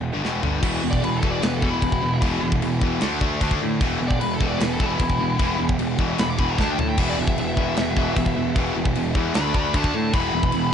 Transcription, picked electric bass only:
0.00 0.13 E1 medium
0.15 0.24 G1 medium
0.24 0.42 E1 loud
0.44 0.62 G1 medium
0.63 0.80 E1 medium
0.83 1.00 E1 medium
1.03 1.20 E1 medium
1.23 1.40 E1 medium
1.43 1.60 E1 medium
1.63 1.80 E1 medium
1.83 2.00 E1 loud
2.03 2.20 E1 medium
2.22 2.39 E1 medium
2.42 2.59 E1 medium
2.62 2.79 E1 medium
2.81 2.99 E1 medium
3.03 3.19 D2 loud
3.21 3.38 D2 medium
3.41 3.58 D2 loud
3.62 3.79 A2 medium
3.81 3.98 E1 medium
4.01 4.18 E1 medium
4.20 4.37 E1 medium
4.40 4.57 E1 medium
4.61 4.78 E1 loud
4.80 4.97 E1 medium
4.99 5.17 E1 loud
5.19 5.36 E1 medium
5.40 5.57 E1 medium
5.59 5.76 E1 medium
5.79 5.96 E1 medium
5.99 6.16 E1 medium
6.19 6.36 E1 loud
6.39 6.56 E1 medium
6.59 6.75 D2 loud
6.78 6.95 A2 medium
6.98 7.15 E1 loud
7.19 7.35 E1 medium
7.39 7.55 E1 medium
7.57 7.74 E1 medium
7.78 7.94 E1 medium
7.97 8.14 E1 medium
8.16 8.33 E1 loud
8.37 8.54 E1 medium
8.56 8.73 E1 loud
8.76 8.93 E1 medium
8.95 9.12 E1 medium
9.15 9.32 E2 medium
9.35 9.52 D2 loud
9.55 9.72 D2 medium
9.74 9.91 D2 loud
9.94 10.11 A2 medium
10.14 10.31 E1 medium
10.33 10.50 E1 medium
10.53 10.71 E1 medium

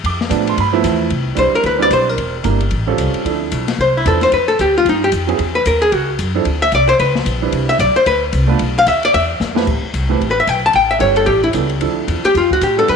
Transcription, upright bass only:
0.04 0.30 F2 medium
0.30 0.56 A2 loud
0.58 0.83 G2 medium
0.84 1.10 E2 loud
1.10 1.36 C2 medium
1.37 1.52 B1 medium
1.53 muted upright bass stroke soft
1.64 1.90 D2 medium
1.91 2.17 B1 medium
2.18 2.44 E1 medium
2.45 2.70 G1 medium
2.72 2.97 A1 medium
2.98 3.13 C2 medium
3.14 muted upright bass stroke soft
3.25 3.51 D2 medium
3.52 3.78 B1 medium
3.78 4.04 C2 medium
4.06 4.31 E2 loud
4.32 4.58 F2 medium
4.59 4.85 D2 medium
4.85 5.11 G2 medium
5.12 5.38 F2 medium
5.39 5.65 E2 medium
5.66 5.91 D#2 medium
5.92 6.18 C#2 medium
6.19 6.45 F#2 medium
6.45 6.71 D2 medium
6.72 6.98 C2 medium
6.99 7.25 C#2 medium
7.25 7.52 A#1 medium
7.53 7.78 C2 medium
7.79 7.94 B1 loud
7.96 muted upright bass stroke soft
8.06 8.32 D2 medium
8.33 8.59 C2 loud
8.60 8.86 B1 medium
8.87 9.13 D#2 medium
9.14 9.39 E2 medium
9.40 9.66 F2 loud
9.68 9.82 A1 medium
9.83 muted upright bass stroke soft
9.94 10.20 C2 medium
10.21 10.47 A1 medium
10.47 10.73 B1 medium
10.74 11.00 A1 medium
11.00 11.26 G1 medium
11.27 11.53 A1 medium
11.54 11.80 C#2 medium
11.81 12.07 D2 medium
12.08 12.23 E2 medium
12.24 muted upright bass stroke soft
12.35 12.61 F2 medium
12.61 12.87 A2 medium
12.88 12.96 G2 medium

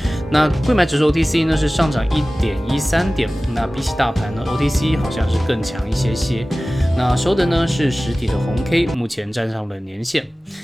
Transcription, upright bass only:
0.05 0.34 G#1 medium
0.34 0.47 G1 medium
0.50 0.74 C2 medium
1.22 1.35 G#2 medium
1.52 1.65 G#1 medium
1.81 muted upright bass stroke soft
1.97 2.08 G#1 medium
2.11 2.24 C2 medium
2.40 2.53 G#1 medium
2.69 2.87 G#2 medium
2.85 3.43 G#1 medium
3.57 4.04 G#1 medium
4.16 4.29 G#2 medium
4.32 muted upright bass stroke soft
4.45 4.58 D#2 medium
4.62 4.73 A#1 medium
4.74 5.04 C2 medium
5.04 5.17 B1 medium
5.20 5.44 E2 medium
5.92 6.05 C3 loud
6.21 6.35 C2 medium
6.52 muted upright bass stroke soft
6.67 6.78 C2 medium
6.80 6.94 E2 medium
7.10 7.23 C2 medium
7.40 7.57 C3 medium
7.56 8.14 C2 medium
8.28 8.75 C2 loud
8.87 8.94 D2 medium

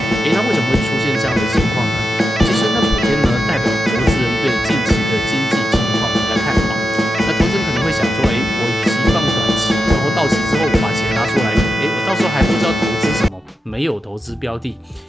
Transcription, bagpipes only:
0.00 13.28 A2 medium
0.00 1.15 A4 medium
1.15 1.28 C#5 loud
1.28 1.37 C#5 medium
1.28 1.32 E5 medium
1.37 1.53 B4 medium
1.53 1.57 C#5 medium
1.57 2.20 A4 medium
2.20 2.36 C#5 loud
2.36 2.48 D5 loud
2.36 2.40 E5 loud
2.48 2.54 C#5 medium
2.54 2.98 D5 loud
2.98 3.02 E5 medium
3.02 3.26 C#5 medium
3.25 3.30 D5 medium
3.30 3.53 C#5 loud
3.53 3.57 B4 medium
3.53 3.86 C#5 loud
3.86 3.95 B4 loud
3.95 4.08 B4 medium
3.95 3.99 C#5 medium
4.08 4.48 A4 medium
4.48 4.65 C#5 loud
4.65 4.69 E5 medium
4.69 4.86 B4 medium
4.86 5.52 A4 loud
4.86 4.89 C#5 loud
5.52 5.73 C#5 loud
5.72 6.36 D5 loud
6.36 7.15 C#5 medium
7.15 7.19 E5 loud
7.19 7.41 B4 loud
7.41 7.77 A4 medium
7.77 7.82 D5 medium
7.82 8.03 C#5 medium
8.03 8.24 B4 medium
8.24 8.83 A4 medium
8.83 8.88 E5 loud
8.88 9.09 C#5 loud
9.09 9.71 D5 loud
9.71 10.55 C#5 medium
10.55 10.64 B4 medium
10.64 10.68 C#5 medium
10.68 10.75 B4 medium
10.75 11.12 A4 medium
11.12 11.16 E5 medium
11.16 11.25 C#5 medium
11.25 11.29 E5 medium
11.29 11.36 C#5 medium
11.36 12.09 B4 medium
12.09 12.20 B4 medium
12.09 12.13 C#5 medium
12.20 13.04 A4 medium
13.04 13.21 B4 medium
13.21 13.28 A4 medium
13.21 13.24 C#5 medium

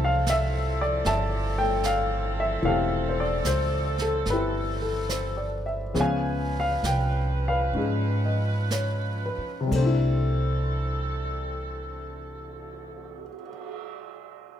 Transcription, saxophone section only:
0.00 5.76 E3 medium
0.00 5.76 C4 medium
0.00 5.76 A4 medium
5.93 9.67 F3 medium
5.93 9.67 C#4 medium
5.93 9.68 B4 medium
9.73 13.30 E3 medium
9.73 13.31 C4 soft
9.73 13.31 A4 medium

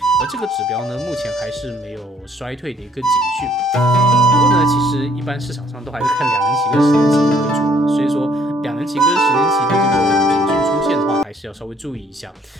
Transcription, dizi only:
0.02 0.22 B5 medium
0.20 0.23 A5 medium
0.20 0.27 G6 soft
0.28 0.34 D6 soft
0.28 0.30 E6 soft
0.34 0.41 A5 soft
0.34 0.38 B5 soft
0.40 0.80 G5 medium
0.79 1.92 D5 medium
3.02 3.23 B5 medium
3.22 3.41 A5 medium
3.39 3.78 G5 medium
3.76 4.89 B5 medium
6.03 6.15 B5 medium
6.15 6.22 B5 medium
6.21 6.39 A5 medium
6.40 6.73 G5 medium
6.77 7.83 D5 medium
8.99 9.17 B5 medium
9.16 9.36 A5 medium
9.34 9.71 G5 medium
9.71 10.44 G5 medium
10.48 10.88 E5 medium
10.86 11.06 D5 medium
11.07 11.23 G5 medium

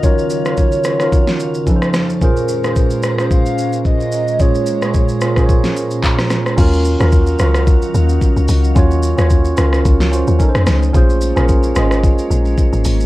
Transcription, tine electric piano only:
0.00 0.02 D#3 medium
0.00 0.36 D#3 loud
0.00 0.03 C#4 medium
0.00 0.37 C#4 medium
0.00 0.04 F4 medium
0.00 0.37 F4 medium
0.00 0.05 F#4 medium
0.00 0.06 A#4 medium
0.05 0.37 F#4 medium
0.05 0.38 A#4 loud
0.44 0.77 D#3 medium
0.44 0.78 C#4 medium
0.44 0.78 F4 medium
0.44 0.79 F#4 medium
0.44 0.79 A#4 medium
0.84 0.97 D#3 medium
0.84 0.97 C#4 medium
0.84 0.98 F4 medium
0.84 0.98 F#4 medium
0.84 0.99 C#5 medium
0.99 1.67 D#3 medium
0.99 1.66 C#4 medium
0.99 1.68 F4 medium
0.99 1.68 F#4 medium
0.99 1.68 A#4 loud
1.66 2.11 F3 medium
1.66 2.12 C#4 medium
1.66 2.12 D#4 medium
1.66 2.13 A4 medium
1.66 1.76 B4 medium
1.76 2.16 C5 loud
2.21 2.54 A#2 medium
2.21 2.55 C#4 medium
2.21 2.55 F4 medium
2.21 2.56 G#4 medium
2.21 2.56 C5 loud
2.63 3.06 A#2 medium
2.63 3.06 C#4 medium
2.63 3.07 F4 medium
2.63 3.07 G#4 medium
2.63 2.71 B4 medium
2.73 3.11 C5 medium
3.17 4.05 A#2 medium
3.17 4.05 C#4 medium
3.17 4.06 F4 medium
3.17 4.06 G#4 medium
3.17 4.07 C5 medium
4.39 4.73 A#2 loud
4.39 4.73 C#4 medium
4.39 4.73 F4 medium
4.39 4.74 G#4 medium
4.39 4.74 C#5 loud
4.81 5.14 A#2 medium
4.81 5.14 C#4 medium
4.81 5.15 F4 medium
4.81 5.15 G#4 medium
4.81 5.16 C#5 medium
5.21 5.33 A#2 medium
5.21 5.34 C#4 medium
5.21 5.34 F4 medium
5.21 5.35 G#4 medium
5.21 5.35 A#4 medium
5.36 6.23 A#2 medium
5.36 6.23 C#4 medium
5.36 6.24 F4 medium
5.36 6.24 G#4 medium
5.36 5.44 C5 medium
5.46 6.28 C#5 loud
6.05 6.55 A#5 medium
6.57 6.91 C#4 loud
6.57 6.91 F4 loud
6.57 6.92 F#4 loud
6.57 6.93 A#4 loud
6.99 7.32 C#4 medium
6.99 7.32 F4 medium
6.99 7.33 F#4 medium
6.99 7.34 A#4 loud
7.39 8.27 C#4 medium
7.39 8.28 F4 medium
7.39 8.28 F#4 medium
7.39 8.29 A#4 loud
8.75 9.09 C#4 loud
8.75 9.10 F4 loud
8.75 9.10 F#4 loud
8.75 9.11 C#5 loud
9.17 9.50 C#4 medium
9.17 9.51 F4 medium
9.17 9.51 F#4 medium
9.17 9.52 C#5 loud
9.57 10.02 C#4 medium
9.57 10.03 F4 medium
9.57 10.03 F#4 medium
9.57 10.04 A#4 loud
10.11 10.37 C#4 medium
10.11 10.40 F4 medium
10.11 10.40 F#4 medium
10.11 10.41 C5 medium
10.39 10.84 C#4 loud
10.39 10.85 D#4 medium
10.39 10.85 A4 medium
10.39 10.48 A#4 medium
10.49 10.89 C5 loud
10.93 11.27 C#4 loud
10.93 11.28 F4 loud
10.93 11.28 G#4 loud
10.93 11.29 C5 loud
11.36 11.68 C#4 medium
11.36 11.69 F4 medium
11.36 11.70 G#4 medium
11.36 11.70 A#4 loud
11.75 12.63 C#4 medium
11.75 12.64 F4 medium
11.75 12.65 G#4 medium
11.75 12.65 D#5 loud

